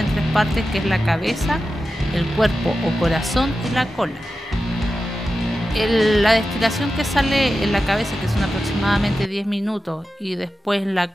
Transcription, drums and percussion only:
0.08 kick loud
0.08 crash medium
0.52 kick loud
0.52 snare soft
0.66 crash medium
1.26 snare loud
1.26 crash medium
1.41 kick loud
1.85 crash medium
2.00 kick loud
2.45 kick loud
2.45 crash medium
3.04 kick loud
3.04 crash medium
3.34 kick loud
3.63 snare loud
3.63 crash medium
4.22 crash medium
4.53 kick loud
4.82 kick loud
4.82 crash medium
5.27 kick loud
5.41 crash medium
5.71 kick loud
6.00 snare loud
6.00 crash medium
6.15 kick loud
6.61 snare medium
6.75 high tom medium
6.90 mid tom medium
7.04 floor tom loud
7.19 kick loud
7.19 crash loud
7.77 kick loud
7.77 open hi-hat medium
8.37 kick loud
8.37 snare loud
8.37 open hi-hat medium
8.95 kick loud
8.95 open hi-hat medium

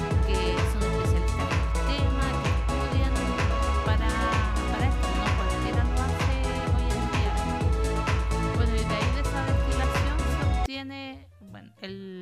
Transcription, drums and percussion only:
0.11 kick loud
0.11 closed hi-hat medium
0.11 cabasa soft
0.23 closed hi-hat soft
0.34 open hi-hat loud
0.34 cabasa medium
0.46 closed hi-hat soft
0.46 cabasa soft
0.58 kick loud
0.58 clap loud
0.58 closed hi-hat medium
0.58 cabasa soft
0.70 closed hi-hat soft
0.70 cabasa soft
0.81 open hi-hat loud
0.81 cabasa medium
0.93 closed hi-hat soft
0.93 cabasa soft
1.05 kick loud
1.05 closed hi-hat medium
1.05 cabasa soft
1.16 closed hi-hat soft
1.16 cabasa soft
1.28 open hi-hat loud
1.28 cabasa medium
1.40 clap soft
1.40 closed hi-hat soft
1.40 cabasa soft
1.51 kick loud
1.51 clap loud
1.51 closed hi-hat medium
1.51 cabasa soft
1.63 closed hi-hat soft
1.75 open hi-hat loud
1.75 cabasa medium
1.87 closed hi-hat soft
1.87 cabasa soft
1.98 kick loud
1.98 closed hi-hat medium
1.98 cabasa soft
2.10 closed hi-hat soft
2.22 open hi-hat loud
2.22 cabasa medium
2.34 closed hi-hat soft
2.34 cabasa soft
2.45 kick loud
2.45 clap loud
2.45 closed hi-hat medium
2.45 cabasa soft
2.57 closed hi-hat soft
2.57 cabasa soft
2.69 open hi-hat medium
2.69 cabasa medium
2.80 closed hi-hat soft
2.80 cabasa soft
2.92 kick loud
2.92 closed hi-hat medium
2.92 cabasa soft
3.04 closed hi-hat soft
3.04 cabasa soft
3.16 open hi-hat loud
3.16 cabasa medium
3.27 closed hi-hat soft
3.27 cabasa soft
3.39 kick loud
3.39 clap loud
3.39 closed hi-hat medium
3.39 cabasa soft
3.51 closed hi-hat soft
3.62 open hi-hat loud
3.62 cabasa medium
3.74 closed hi-hat soft
3.74 cabasa soft
3.86 kick loud
3.86 closed hi-hat medium
3.86 cabasa soft
3.98 closed hi-hat soft
4.09 open hi-hat loud
4.09 cabasa medium
4.21 closed hi-hat soft
4.21 cabasa soft
4.33 kick loud
4.33 clap loud
4.33 closed hi-hat medium
4.33 cabasa soft
4.45 closed hi-hat soft
4.45 cabasa soft
4.56 open hi-hat medium
4.56 cabasa medium
4.68 closed hi-hat soft
4.68 cabasa soft
4.80 kick loud
4.80 closed hi-hat medium
4.80 cabasa soft
4.91 closed hi-hat soft
4.91 cabasa soft
5.03 open hi-hat loud
5.03 cabasa medium
5.15 clap soft
5.15 closed hi-hat soft
5.15 cabasa soft
5.26 kick loud
5.26 clap loud
5.26 closed hi-hat medium
5.26 cabasa soft
5.38 closed hi-hat soft
5.50 open hi-hat loud
5.50 cabasa medium
5.62 closed hi-hat soft
5.62 cabasa soft
5.73 kick loud
5.73 closed hi-hat medium
5.73 cabasa soft
5.85 closed hi-hat soft
5.97 open hi-hat loud
5.97 cabasa medium
6.09 closed hi-hat soft
6.09 cabasa soft
6.20 kick loud
6.20 clap loud
6.20 closed hi-hat medium
6.20 cabasa soft
6.32 closed hi-hat soft
6.32 cabasa soft
6.44 open hi-hat medium
6.44 cabasa medium
6.55 closed hi-hat soft
6.55 cabasa soft
6.67 kick loud
6.67 closed hi-hat medium
6.67 cabasa soft
6.79 closed hi-hat soft
6.79 cabasa soft
6.90 open hi-hat loud
6.90 cabasa medium
7.02 closed hi-hat soft
7.02 cabasa soft
7.14 kick loud
7.14 clap loud
7.14 closed hi-hat medium
7.14 cabasa soft
7.26 closed hi-hat soft
7.37 open hi-hat medium
7.37 cabasa medium
7.49 closed hi-hat soft
7.49 cabasa soft
7.61 kick loud
7.61 closed hi-hat medium
7.61 cabasa soft
7.73 closed hi-hat soft
7.73 cabasa soft
7.84 open hi-hat loud
7.84 cabasa medium
7.96 closed hi-hat soft
7.96 cabasa soft
8.08 kick loud
8.08 clap loud
8.08 closed hi-hat medium
8.08 cabasa soft
8.19 closed hi-hat soft
8.19 cabasa soft
8.31 open hi-hat medium
8.31 cabasa medium
8.43 closed hi-hat soft
8.43 cabasa soft
8.54 kick loud
8.54 closed hi-hat medium
8.54 cabasa soft
8.66 closed hi-hat soft
8.66 cabasa soft
8.78 open hi-hat loud
8.78 cabasa medium
8.90 clap soft
8.90 closed hi-hat soft
8.90 cabasa soft
9.01 kick loud
9.01 clap loud
9.01 closed hi-hat medium
9.01 cabasa soft
9.13 closed hi-hat soft
9.13 cabasa soft
9.25 open hi-hat medium
9.25 cabasa medium
9.36 closed hi-hat soft
9.36 cabasa soft
9.48 kick loud
9.48 closed hi-hat medium
9.48 cabasa soft
9.60 closed hi-hat soft
9.72 open hi-hat loud
9.72 cabasa medium
9.84 closed hi-hat soft
9.84 cabasa soft
9.95 kick loud
9.95 clap loud
9.95 closed hi-hat medium
9.95 cabasa soft
10.07 closed hi-hat soft
10.07 cabasa soft
10.19 open hi-hat medium
10.19 cabasa medium
10.30 closed hi-hat soft
10.30 cabasa soft
10.42 kick loud
10.42 closed hi-hat medium
10.42 cabasa soft
10.54 closed hi-hat soft
10.54 cabasa soft

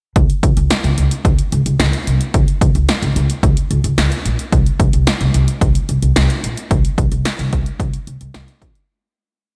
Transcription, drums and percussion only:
0.16 kick loud
0.16 closed hi-hat medium
0.30 closed hi-hat medium
0.43 kick loud
0.43 closed hi-hat medium
0.57 closed hi-hat medium
0.70 snare loud
0.70 closed hi-hat medium
0.84 closed hi-hat soft
0.98 closed hi-hat medium
1.11 closed hi-hat medium
1.25 kick medium
1.25 closed hi-hat medium
1.39 closed hi-hat medium
1.52 closed hi-hat medium
1.66 closed hi-hat medium
1.80 snare loud
1.80 closed hi-hat medium
1.93 closed hi-hat medium
2.07 closed hi-hat medium
2.21 closed hi-hat medium
2.34 kick loud
2.34 closed hi-hat medium
2.48 closed hi-hat soft
2.61 kick loud
2.61 closed hi-hat medium
2.75 closed hi-hat medium
2.89 snare loud
2.89 closed hi-hat medium
3.03 closed hi-hat soft
3.16 closed hi-hat medium
3.30 closed hi-hat medium
3.43 kick medium
3.43 closed hi-hat medium
3.57 closed hi-hat medium
3.71 closed hi-hat medium
3.84 closed hi-hat medium
3.98 snare loud
3.98 closed hi-hat medium
4.12 closed hi-hat medium
4.26 closed hi-hat medium
4.39 closed hi-hat medium
4.53 kick loud
4.53 closed hi-hat medium
4.66 closed hi-hat soft
4.80 kick loud
4.80 closed hi-hat medium
4.93 closed hi-hat medium
5.07 snare loud
5.07 closed hi-hat medium
5.21 closed hi-hat soft
5.34 closed hi-hat medium
5.48 closed hi-hat medium
5.61 kick loud
5.61 closed hi-hat medium
5.75 closed hi-hat medium
5.89 closed hi-hat medium
6.02 closed hi-hat medium
6.16 snare loud
6.16 closed hi-hat medium
6.30 closed hi-hat medium
6.44 closed hi-hat medium
6.57 closed hi-hat medium
6.71 kick loud
6.71 closed hi-hat medium
6.85 closed hi-hat medium
6.98 kick loud
6.98 closed hi-hat medium
7.12 closed hi-hat medium
7.25 snare loud
7.25 closed hi-hat medium
7.39 closed hi-hat soft
7.53 kick medium
7.53 closed hi-hat medium
7.66 closed hi-hat medium
7.80 kick loud
7.80 closed hi-hat medium
7.93 closed hi-hat medium
8.07 closed hi-hat medium
8.21 closed hi-hat medium
8.34 snare loud
8.34 closed hi-hat medium
8.48 closed hi-hat medium
8.62 kick medium
8.62 closed hi-hat medium
8.75 closed hi-hat medium

